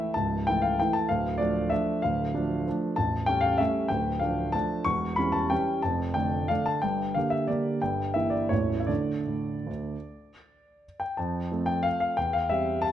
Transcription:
grand piano
Already playing: E3 A3 E4 E5
0.14 C#1 C#2 A5
0.47 E3 A3 E4 G5
0.62 F5
0.80 E3 A3 E4 G5
0.93 A5
1.09 D1 D2 F5
1.38 F3 A3 D4 D5
1.70 F3 A3 D4 E5
2.02 D1 D2 F5
2.34 F3 A3 D4
2.67 F3 A3 D4
2.96 A0 A1 A5
3.26 G3 A3 C#4 G5
3.41 F5
3.58 G3 A3 C#4 E5
3.88 D1 D2 G5
4.19 F3 A3 D4 F5
4.52 F3 A3 D4 A5
4.85 E1 E2 C#6
5.16 E3 G3 C#4 B5
5.32 A5
5.50 E3 G3 C#4 G5
5.82 F1 F2 A5
6.14 D3 A3 D4 G5
6.48 D3 A3 D4 F5
6.66 A5
6.82 G1 G2 G5
7.14 D3 A#3 G4 F5
7.30 E5
7.48 D3 A#3 G4 D5
7.82 G1 G2 G5
8.14 E3 A#3 E4 E5
8.30 D5
8.49 A0 A1 E3 A3 E4 C#5
8.80 E5
8.87 D3 A3 D4 D5
9.27 A2
9.67 D2
11.00 G5
11.17 F2 A5
11.52 F3 A3 C4
11.66 G5
11.83 F5
12.00 F5
12.17 E2 G5
12.33 F5
12.50 G3 C4 E5
12.82 A5

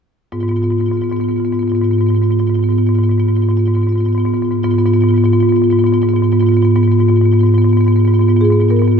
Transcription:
marimba
0.32 G#2 B3 F4
0.40 G#2 B3 F4
0.48 B3 F4
0.52 G#2
0.56 B3 F4
0.62 G#2 B3 F4
0.70 G#2 B3 F4
0.78 G#2 B3 F4
0.86 B3 F4
0.91 G#2 F4
0.97 B3
1.01 G#2 B3 F4
1.10 G#2 B3 F4
1.16 F4
1.21 G#2 B3 F4
1.28 G#2 B3 F4
1.36 B3 F4
1.41 G#2
1.45 B3 F4
1.52 G#2 B3 F4
1.59 G#2 B3 F4
1.68 B3 F4
1.72 G#2 B3
1.76 F4
1.81 G#2 B3 F4
1.91 G#2 B3 F4
1.99 G#2 B3 F4
2.07 B3 F4
2.11 G#2 B3
2.16 F4
2.21 G#2 B3 F4
2.31 G#2 B3 F4
2.39 G#2 B3 F4
2.47 G#2 B3 F4
2.54 B3 F4
2.59 G#2 F4
2.64 B3
2.69 G#2 B3 F4
2.78 G#2 B3 F4
2.86 G#2 B3 F4
2.95 B3 F4
2.99 G#2
3.03 B3 F4
3.09 G#2 B3 F4
3.18 G#2 B3 F4
3.28 G#2 B3 F4
3.35 G#2 B3 F4
3.42 B3 F4
3.48 G#2 B3 F4
3.57 G#2 B3 F4
3.65 G#2 B3 F4
3.74 G#2 B3 F4
3.82 B3 F4
3.87 G#2 F4
3.92 G#2 B3
3.98 B3 F4
4.05 G#2 B3 F4
4.13 G#2 F4
4.18 B3 F4
4.25 G#2 B3 F4
4.33 G#2 B3 F4
4.42 G#2 B3 F4
4.51 G#2 B3 F4
4.63 G#2 B3 F4
4.71 G#2 B3 F4
4.79 B3 F4
4.86 G#2 B3 F4
4.94 G#2 B3 F4
5.01 G#2 B3 F4
5.09 B3 F4
5.14 G#2 B3 F4
5.24 G#2 B3 F4
5.33 G#2 B3 F4
5.40 G#2 B3 F4
5.49 B3 F4
5.53 G#2 F4
5.57 B3
5.62 G#2 B3 F4
5.70 G#2 B3 F4
5.79 B3 F4
5.84 G#2 B3 F4
5.93 G#2 B3 F4
6.02 G#2 B3 F4
6.09 B3 F4
6.13 G#2 B3 F4
6.23 G#2 B3 F4
6.32 G#2 B3 F4
6.40 G#2 B3 F4
6.47 B3 F4
6.53 G#2 F4
6.57 B3
6.62 G#2 B3 F4
6.76 G#2 B3 F4
6.83 B3 F4
6.87 G#2
6.92 B3 F4
6.99 G#2 B3 F4
7.08 G#2 B3 F4
7.16 B3 F4
7.21 G#2 F4
7.26 B3
7.32 G#2 B3 F4
7.39 B3 F4
7.43 G#2 F4
7.49 B3
7.54 G#2 B3 F4
7.62 G#2 B3 F4
7.70 B3 F4
7.77 G#2 B3 F4
7.85 G#2 B3 F4
7.92 B3 F4
7.97 G#2 F4
8.05 G#2 B3 F4
8.14 B3 F4
8.19 G#2 B3 F4
8.28 G#2 B3 F4
8.36 G#2 B3 F4
8.41 B3 F4 G#4
8.50 G#2 B3 F4
8.60 G#2 B3 F4
8.68 G#2 B3 F4 A#4
8.76 B3 F4
8.82 G#2 F4
8.88 B3 F4

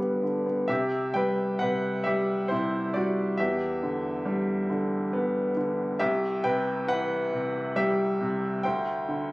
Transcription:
grand piano
Already playing: G2 D3 G3 G4
0.00 B3
0.23 D3
0.46 B3
0.68 C3 G4 E5
1.14 G3 B4 G5
1.59 C3 B4 F#5
2.04 G3 G4 E5
2.48 C3 E4 C5
2.94 G3 F#4 D5
3.38 E2 G4 E5
3.83 D3
4.25 G3
4.69 D3
5.13 B3
5.57 D3
5.99 C2 G4 E5
6.44 C3 B4 G5
6.87 E3 B4 F#5
7.33 C3
7.76 G3 G4 E5
8.21 C3
8.63 D2 C5 G5
9.09 D3

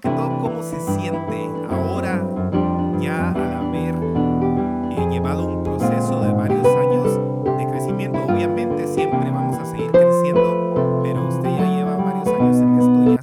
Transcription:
nylon-string guitar
0.04 C3 E3 A3 D4 E4
0.30 D4
0.46 E3
0.72 E4
0.87 G2 D4
1.13 E4
1.27 E3 A3
1.55 D4
1.69 F#2 F#3 A3 C4 E4
1.96 C4
2.11 G2
2.36 F#2
2.52 F2 F3 G3 D4 G4
2.79 D4
2.93 G2
3.19 F2
3.34 E2 E3 G3 D4 G4
3.61 D4
3.74 E3
4.02 A4
4.15 B2 D4
4.41 G4
4.56 E3 G3
4.83 D4
4.96 F2 G#4
5.24 D#4
5.37 F3
5.66 G#4
5.80 A#2 D3 G#3 C4 F4
6.08 C4
6.21 G#2
6.48 A#2 G4
6.62 C3 G3 B3 B4
6.90 B3
7.04 G3 A4
7.46 C3 G4
7.74 E4
7.88 G3
8.14 E4
8.28 G2 D3 A#3 F4
8.56 A#3
8.70 D3
8.97 G4
9.11 C3 E3 A#3 D4
9.38 A#3
9.52 E3
9.79 A4
9.93 F3 C5
10.33 A3 B4
10.76 C3 A4
11.16 E3
11.44 F3 G4
11.57 F#3 A3 E4 A4
11.86 E4
11.98 G3
12.26 A3 B4
12.39 B2 B3 D#4 F#4
12.67 D#4
12.80 B3
13.06 A4

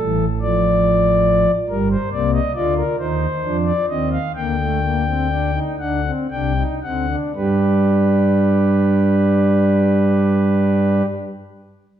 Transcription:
pipe organ
Already playing: A4
0.00 A1 A2 E3
0.41 F3 D5
1.70 G1 G2 G3 A#4
1.91 C5
2.12 C2 C3 A#3 D5
2.33 D#5
2.55 D2 D3 F4 D5
2.77 A#4
2.99 D#2 D#3 D#4 C5
3.43 F2 F3 D4
3.66 D5
3.89 D#2 D#3 C4 D#5
4.12 F5
4.35 D2 D3 A#3 G5
4.59 A3
4.82 A#3
5.07 C4
5.30 D4
5.55 D#4
5.79 D2 D3 D4 F#5
6.05 C4
6.30 C2 C3 D4 G5
6.58 D#4
6.83 D2 D3 C4 F#5
7.09 D4
7.35 G2 G3 D4 G4 B4

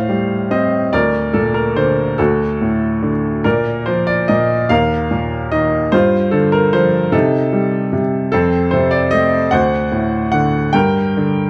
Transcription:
grand piano
Already playing: A2 C5 F5
0.09 G3
0.51 C4 D#5
0.93 D2 A#4 D5
1.33 A#2 A4
1.54 A#4
1.76 D3 C5
2.18 D2 F#4 A4
2.61 A2
3.02 D3
3.44 A#2 A#4 D5
3.86 F3 C5
4.07 D5
4.28 A#2 D#5
4.69 D#2 A#4 F5
5.11 A#2
5.52 D#3 D#5
5.92 G2 F4 C5
6.31 D3 A4
6.52 A#4
6.73 F3 C5
7.12 C3 D#4 A4
7.53 G3
7.93 C3
8.32 F2 C4 A4
8.71 C3 C5
8.91 D5
9.11 A3 D#5
9.51 D2 C5 F#5
9.92 A2
10.32 D3 F#5
10.73 G2 A#4 G5
11.17 D3

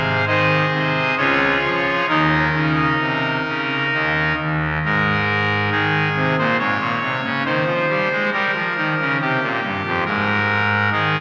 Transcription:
pipe organ
Already playing: C3 G#4 C5 F5
0.27 D#3 G#4 C5 D#5
0.73 C3
1.18 C#2 C#3 F4 G#4 C#5
1.64 F3
2.09 D#2 D#3 D#4 A#4
2.54 C#3
3.00 C3
3.48 C#3
3.94 D#2 D#3
4.40 D#2
4.85 G#2 A#4
5.71 D#3 G#4
6.16 C3
6.38 A#2 C5
6.59 G#2 C#5
6.80 A#2
7.02 C3
7.24 C#3
7.45 D#3 C5
7.66 F3
7.90 G3
8.11 G#3
8.33 G3 A#4
8.54 F3
8.77 D#3
9.00 C#3
9.21 C3 G4
9.42 A#2
9.63 G2
9.86 F2
10.05 G#2 A#4
10.92 D#3 G#4

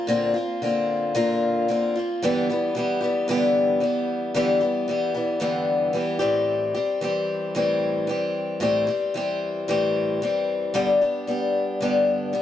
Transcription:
steel-string acoustic guitar
0.07 A#2 D3 A#3 C4 F4
0.34 C4 F4
0.38 A#3
0.62 D3 A#3 C4 F4
1.15 A#2 D3 A#3 C4 F4
1.68 D3 A#3 C4 F4
1.95 A#3 C4 F4
2.22 G2 D3 E3 G3 B3 G4
2.50 E3 G3 B3 G4
2.75 E3 G3 B3 G4
3.01 E3 G3 B3 G4
3.28 G2 D3 E3 G3 B3 G4
3.80 E3 G3 B3 G4
4.34 G2 D3 E3 G3 B3 G4
4.61 E3 G3 B3 G4
4.88 E3 G3 B3 G4
5.14 E3 G3 B3 G4
5.40 G2 D3 E3 G3 B3 G4
5.93 E3 G3 B3 G4
6.19 A2 E3 G3 C4 G4
6.75 G3 C4 G4
7.01 E3 G3 C4 G4
7.55 A2 E3 G3 C4 G4
8.07 E3 G3 C4 G4
8.60 A2 E3 G3 C4 G4
8.87 G3 C4 G4
9.14 E3 G3 C4 G4
9.68 A2 E3 G3 C4 G4
10.22 E3 G3 C4 G4
10.74 G2 D3 G3 B3 D4 G4
11.01 G3 B3 D4 G4
11.27 G3 B3 D4 G4
11.81 G2 D3 G3 B3 D4 G4
12.33 G3 B3 D4 G4

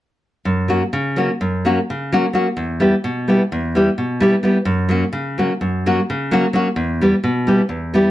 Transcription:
nylon-string guitar
0.45 F#2
0.68 F#3 A#3 C#4 F#4
0.93 C#3
1.16 F#3 A#3 C#4 F#4
1.41 F#2
1.65 F#3 A#3 C#4 F#4
1.90 C#3
2.12 F#3 A#3 C#4 F#4
2.33 F#3 A#3 C#4 F#4
2.57 E2
2.80 G3 B3 E4 G4
3.04 B2
3.28 G3 B3 E4 G4
3.52 E2
3.75 G3 B3 E4 G4
3.98 B2
4.20 G3 B3 E4 G4
4.43 G3 B3 E4 G4
4.65 F#2
4.89 F#3 A#3 C#4 F#4
5.13 C#3
5.38 F#3 A#3 C#4 F#4
5.61 F#2
5.86 F#3 A#3 C#4 F#4
6.10 C#3
6.31 F#3 A#3 C#4 F#4
6.53 F#3 A#3 C#4 F#4
6.76 E2
7.01 G3 B3 E4 G4
7.24 B2
7.47 G3 B3 E4 G4
7.69 E2
7.94 G3 B3 E4 G4

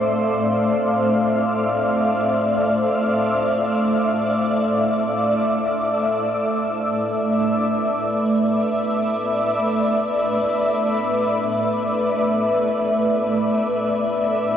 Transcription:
ambient pad
Already playing: A3 A4 C5 D5 E5 F5
5.73 A3
6.46 B4

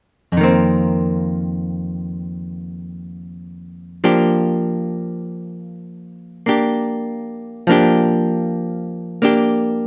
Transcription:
hollow-body jazz guitar
0.32 F2
0.37 D#3 A#3
0.43 C4
4.04 F3 A#3 D4 G4
6.46 A#3 D4 G4
7.67 F3 A#3 D4
7.72 G4
9.22 A#3 D4 G4

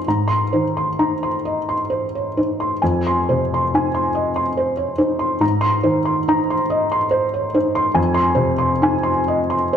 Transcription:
felt piano
0.08 G#2 A#5
0.28 C6
0.53 D#3 C5
0.77 C6
0.99 D#4 A#5
1.23 C6
1.45 D#5
1.69 C6
1.90 C5
2.15 C#5
2.37 D#4 C5
2.60 C6
2.82 F2 G#5
3.07 C6
3.29 C3 C5
3.54 C6
3.74 D#4 G#5
3.94 C6
4.15 D#5
4.36 C6
4.57 C5
4.77 C#5
4.98 D#4 C5
5.19 C6
5.40 G#2 A#5
5.61 C6
5.83 D#3 C5
6.05 C6
6.28 D#4 A#5
6.50 C6
6.70 D#5
6.92 C6
7.11 C5
7.34 C#5
7.54 D#4 C5
7.75 C6
7.94 F2 G#5
8.14 C6
8.35 C3 C5
8.58 C6
8.82 D#4 G#5
9.03 C6
9.28 D#5
9.50 C6
9.73 C5

